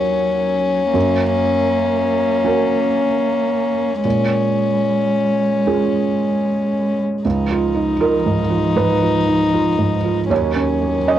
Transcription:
Already playing: D#2 F#3 C#4 F#4 A#4
0.94 F#2 A#3
2.44 C#4 F#4 A#4
4.04 A#2 G#3 C#4
5.67 C#4 F4 G#4
7.24 C#2 F3 D#4
7.50 F4
7.75 D#4
8.00 F4 A#4
8.26 G#2
8.50 F4
8.76 G#2 B4
9.02 F4
9.27 D#4
9.53 F4
9.78 G#2
10.04 F4
10.30 D#2 F#3 C#4 C#5
10.56 C#4
10.81 A#3
11.07 C#4 D#5

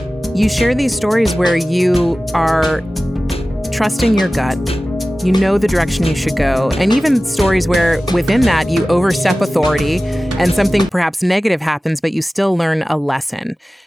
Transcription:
Already playing: G#1 D#3 C4 G4
0.24 D#2 C3, cabasa
0.42 D#2 G#2, cabasa
0.58 G#1, kick, cabasa
0.76 G2
0.91 D#2 G#2, cabasa
1.10 C3, cabasa
1.25 D#3, kick, cabasa
1.45 cross-stick
1.59 C3, cabasa
1.79 G#2, cabasa
1.93 A#1 F3 A#3 C#4 G#4, kick, cabasa
2.14 G#2
2.28 A#2, cabasa
2.47 C#3, cabasa
2.62 F3, kick, cross-stick, cabasa
2.96 F1 C#3, cabasa
3.15 F1 A#2
3.29 kick, cabasa
3.50 G#2
3.64 C#2 A#2, cabasa
3.83 C#3, cabasa
3.98 F3, kick, cabasa
4.18 cross-stick
4.32 A#1 C#3, cabasa
4.51 A#2, cabasa
4.66 kick, cabasa
4.86 G#2
5.01 A#2, cabasa
5.19 C#3, cabasa
5.34 F3, kick, cross-stick, cabasa
5.69 F1 C#3, cabasa
5.75 cabasa
5.80 cabasa
5.88 F1 A#2, cabasa
5.92 cabasa
5.98 cabasa
6.03 F1, kick, cabasa
6.22 G#2
6.28 cabasa
6.37 F1 C#3
6.56 C#3, cabasa
6.71 A#1 A#2, kick, cabasa
6.90 cross-stick
7.05 C#3, cabasa
7.15 cabasa
7.25 A#3
7.39 G#1 G2 D#3 C4 G4 G#4, kick, cabasa
7.74 G#2, kick, mid tom, open hi-hat, cabasa
7.93 C3, cabasa
8.08 cross-stick, cabasa
8.27 D#3, mid tom
8.42 D#2 C3, kick, open hi-hat, cabasa
8.61 D#2 G#2, cabasa
8.76 G2, mid tom, cabasa
9.10 C2 G#2, open hi-hat, cabasa
9.29 C3, mid tom, cabasa
9.44 cabasa
9.63 D#3, kick, cross-stick
9.78 G#1 C3, mid tom, open hi-hat, cabasa
9.96 G#2, cabasa
10.12 G2 F4, cabasa
10.31 mid tom
10.45 G#2, kick, open hi-hat, cabasa
10.65 C3, cabasa
10.79 cross-stick, mid tom, cabasa

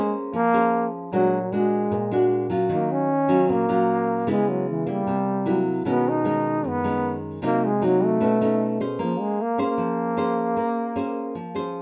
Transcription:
Already playing: G#3 A#3 C#4 G#4 C5
0.33 F3 A#3
0.54 C#4 G#4 C5
1.12 A#2 F#3 G#3 D4 F#4
1.52 G#3 D4 F#4
1.92 A#2
2.12 G#3 D4 F#4
2.50 F#3 C#4 F4
2.69 D#3
2.73 A#3
2.92 C#4
3.28 F#3 C#4 F4
3.49 A#2 A#3
3.69 F#3 C#4 F4
4.27 C#3 G#3 B3 E4
4.31 G#3
4.50 F#3
4.70 E3
4.87 G3 A#3 E4
5.07 C3
5.46 F#3 A#3 E4
5.85 B2 D#3 G#3 B3 C#4
6.09 D#4
6.24 D#3 G#3 C#4
6.64 F#2 B3
6.84 D#3 G#3 C#4
7.42 C3 F#3 A#3 D#4
7.65 G#3
7.82 F#3 A#3 D#4
8.04 A3
8.20 B2 A3 C#4 D#4
8.41 A3 C#4 D#4
8.80 C#4 G#4 C5
8.99 F3 A#3
9.21 G#3
9.42 A#3
9.58 A#3 C#4 G#4 C5
9.78 F3
10.17 C#4 G#4 C5
10.57 A#3
10.96 C#4 G#4 C5
11.35 F3
11.55 C#4 G#4 C5

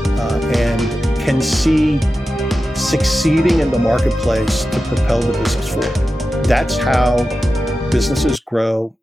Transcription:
Already playing: A#4 D5 G5 D6
0.05 G2 A#3 D4 G4 A#4, kick, closed hi-hat
0.17 D2, closed hi-hat
0.30 D2, kick, closed hi-hat
0.42 D2 A#3 D4 G4 A#4, closed hi-hat
0.54 G1 F4, kick, snare, closed hi-hat
0.66 G1 A#3 D4 G4 A#4, closed hi-hat
0.79 G1, snare, closed hi-hat
0.91 G1, closed hi-hat
1.03 D2 A#3 D4 G4 A#4, kick, closed hi-hat
1.16 D2, closed hi-hat
1.28 D2, closed hi-hat
1.40 D2 A#3 D4 G4 C5, closed hi-hat
1.53 G1, kick, snare, closed hi-hat
1.65 G1 A#3 D4 G4 A4, closed hi-hat
1.77 G1, closed hi-hat
1.90 G1
2.02 C2 G3 C4 D#4 G4 C5 D#5 D#6, kick, closed hi-hat
2.14 C2, closed hi-hat
2.26 C2 G4, closed hi-hat
2.39 C2 G3 C4 D#4 G4, closed hi-hat
2.51 C2, kick, snare, closed hi-hat
2.63 C2 G3 C4 D#4 G4, closed hi-hat
2.76 C2 C5, closed hi-hat
2.88 C2, closed hi-hat
3.00 C2 G3 C4 D#4 G4, kick, closed hi-hat
3.12 C2, closed hi-hat
3.25 C2, closed hi-hat
3.37 C2 G3 C4 D#4 A4 A#4, closed hi-hat
3.49 C2, kick, snare, closed hi-hat
3.62 C2 G3 C4 D#4 F4, closed hi-hat
3.74 C2 C5, closed hi-hat
3.86 C2
3.98 G1 G3 C4 D#4 G4 F5, kick, closed hi-hat
4.11 G1, closed hi-hat
4.23 G1, kick, closed hi-hat
4.35 G1 G3 C4 D#4 G4, closed hi-hat
4.48 C2, kick, snare, closed hi-hat
4.60 C2 G3 C4 D#4 G4, closed hi-hat
4.72 C2, snare, closed hi-hat
4.85 C2, closed hi-hat
4.97 G1 G3 C4 D#4 G4, kick, closed hi-hat
5.09 G1, closed hi-hat
5.21 G1 G4 A#4, closed hi-hat
5.34 G1 G3 C4 D#4 A4, closed hi-hat
5.46 G1, kick, snare, clap, closed hi-hat
5.58 G1 G3 C4 D#4 F4, closed hi-hat
5.71 G1 A4 C5, closed hi-hat
5.83 G1, clap, closed hi-hat
5.95 G1 G3 A#3 D4 G4 A#4 D5 G5 D6, kick, closed hi-hat, mid tom
6.08 G1, closed hi-hat
6.20 G1 D4, closed hi-hat
6.32 G1 A#3 D4 G4 A#4, closed hi-hat
6.44 G1 F3, kick, closed hi-hat, mid tom
6.57 G1 A#3 D4 G4 A#4, closed hi-hat
6.69 G1 G3 A#4 D5, closed hi-hat
6.81 G1 G2, closed hi-hat
6.94 G1 G3 A#3 D4 G4 A#4, kick, closed hi-hat, mid tom
7.06 G1, closed hi-hat
7.18 G1 D4, closed hi-hat
7.30 G1 A#3 D4 G4 C5, closed hi-hat
7.43 G1 F3 G4 A#4, kick, closed hi-hat, mid tom
7.55 G1 A#3 D4 G4 A4, closed hi-hat
7.67 G1 G3, closed hi-hat
7.80 G1 G2
7.92 G2 G3 A#3 D4 G4 A#4, kick, closed hi-hat, mid tom
8.04 D2, closed hi-hat
8.16 D2 D4 D#4 G4, kick, closed hi-hat
8.29 D2 A#3 D4 G4 A#4, closed hi-hat

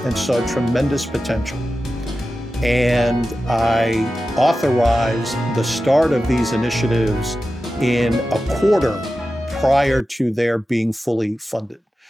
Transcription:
0.09 F#2 E3 A#3 C#4 D#4 E4 G#4 E5, ride
0.13 A#4
0.32 A#3 C#4 E4 F#4 A#4 C#5 F#5, snare, ride
0.44 E2 F#2 E3 A#3 D#4, hi-hat pedal
0.67 A#3 C#4 E4 G#4 A#4 E5, ride
0.79 D#2 F#2 E3 A#3 C#4 D#4 G#4 A#4 D#5, ride
1.03 E3 A#3 C#4 D#4 G#4 A#4 D#5
1.14 C#2 F#2 E3 A#3 D#4, hi-hat pedal, ride
1.37 kick
1.48 B1 D#3 B3 C#4 G4, ride
1.84 G1 D#3 B3 C#4 G4, hi-hat pedal, ride
2.06 snare, ride
2.18 A1 D#3 B3 C#4 G4, ride
2.54 B1 D#3 B3 C#4 G4, hi-hat pedal, ride
2.88 G#1 G#2 F#3 B3 D#4 F#4 G#4 B4 F#5, ride
3.23 C#2 G#2 F#3 B3 D#4, hi-hat pedal, ride
3.35 B1
3.45 G#1 A#3 F#4 B4 D#5 A#5
3.57 D#2 G#2 D#3 F#3 B3 D#4 G#4 D#5 F#5 B5, ride
3.93 F#2 G#2 F#3 B3 D#4 F#4 G#4 B4 F#5, hi-hat pedal, ride
4.05 snare
4.15 snare, ride
4.27 B2 C#3 F3 G#3 B3 F4 A#4 B4 D#5 G#5, ride
4.62 G#2 C#3 B3 D#4 F4 F#4 G#4 A#4 B4 F#5, hi-hat pedal, ride
4.85 B2 F3 G#3 F4 B4 D#5 G#5, kick, crash
4.97 B2 C#3 B3 F4 A#4
5.19 B2 F3 A#3 G#4 D#5 F5 A#5
5.32 A#2 C#3 B3 F4 A#4, hi-hat pedal, ride
5.55 B2 F3 G#3 F4 B4 D#5 G#5, ride
5.66 F#2 E3 A#3 C#4 E4, ride
5.70 C#4 D#4 G#4 A#4 E5
5.89 A#3 C#4 E4
5.93 C#4 G#4 A#4 E5
6.01 E2 F#2 E3 A#3 C#4 D#4 E4 F#4 A#4 C#5 F#5, hi-hat pedal, ride
6.24 C#3 E3 A#3 G#4 C#5 E5 A#5, kick, ride
6.37 C#2 F#2 E3 A#3 D#4, ride
6.59 C#3 E3 G#3 E4 A#4 C#5 G#5
6.71 A#1 F#2 E3 A#3 D#4, hi-hat pedal, ride
6.94 ride
7.06 G#1 G#2 F#3 B3 D#4 F#4 G#4 B4, ride
7.10 F#5
7.41 D#2 G#2 F#3 B3 D#4, hi-hat pedal, ride
7.64 G#3 B3 C#4 F4 G#4 F5, snare, ride
7.68 B4
7.75 C#2 C#3 G#3 B3 F4
7.99 mid tom
8.10 F2 C#3 G#3 B3 F4 C#5, snare, hi-hat pedal
8.34 snare
8.45 F#2 D#3 E3 G#3 A#3 D#4 F#4 E5, kick, crash
8.80 E2 F#2 E3 A#3 D#4, hi-hat pedal, ride
9.03 D#5, snare, ride
9.14 D#2 F#2 E3 A#3 D#4 E4 A#4 D#5 G#5
9.49 C#2 F#2 E3 A#3 D#4 C#5, hi-hat pedal, ride
9.72 ride
9.84 B1 B2 A3 D#4 G#4 B4, ride

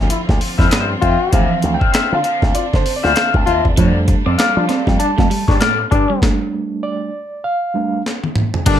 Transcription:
Already playing: D3 F3 C4 F4
0.08 E4, muted clean electric guitar stroke, closed hi-hat
0.27 D2, muted clean electric guitar stroke, kick, snare
0.41 open hi-hat
0.58 F2 E4 F4 C5 E5, kick, snare
0.70 G2 F4 C5 E5, snare, closed hi-hat
0.89 muted clean electric guitar stroke
1.01 F2 F4 C5 E5 G5, kick, closed hi-hat
1.19 muted clean electric guitar stroke
1.31 D2 E3 F3 C4 D4 F4 C5 E5 F5, kick, closed hi-hat
1.62 D2, muted clean electric guitar stroke, closed hi-hat
1.74 G5
1.80 F4 C5 E5, kick
1.92 F4 C5 E5, muted slap bass stroke, snare, closed hi-hat
2.11 D3 F4 F5, muted clean electric guitar stroke
2.23 F4 C5 F5, closed hi-hat
2.42 D2, muted clean electric guitar stroke, kick, snare
2.54 F4 D5, muted clean electric guitar stroke, closed hi-hat
2.73 D3 C5, muted clean electric guitar stroke, kick, snare
2.86 open hi-hat
2.96 D5
3.03 D2 F4 C5 E5, snare
3.15 F4 C5 E5 F5, snare, closed hi-hat
3.34 D2 A5, muted clean electric guitar stroke, kick
3.46 D#2 F4 C5 E5, closed hi-hat
3.65 E2, muted clean electric guitar stroke, kick
3.77 F2 F3 G3 A3 D4 F4 A4 D5, kick, closed hi-hat
4.08 muted clean electric guitar stroke, kick, closed hi-hat
4.26 F2 C4 F4 A4 D5
4.38 F4 A4 D5 F5, muted clean electric guitar stroke, muted slap bass stroke, snare, closed hi-hat
4.57 F3 D4, muted clean electric guitar stroke
4.69 C4 F4 A4 D5, snare, closed hi-hat
4.87 F2 G3, muted clean electric guitar stroke, kick, snare
4.99 D4 A5, muted clean electric guitar stroke, closed hi-hat
5.18 F2 A3, muted clean electric guitar stroke, kick, snare
5.30 G3, open hi-hat
5.48 G2 D4 F4 A4 D5, kick, snare
5.60 A2 A3 F4 A4 D5, snare, closed hi-hat
5.79 muted clean electric guitar stroke
5.90 G2 D4 F4 A4 D5, muted clean electric guitar stroke, kick, closed hi-hat
6.09 G3, muted clean electric guitar stroke
6.21 G3 A3 D4, kick, snare
6.83 D5
7.44 F5
7.74 G3 A3 D4
8.06 snare
8.24 high tom
8.36 mid tom
8.54 floor tom
8.66 G1 G2 D3 G3 A3 A#3 D4 F4 A4, kick, closed hi-hat, crash

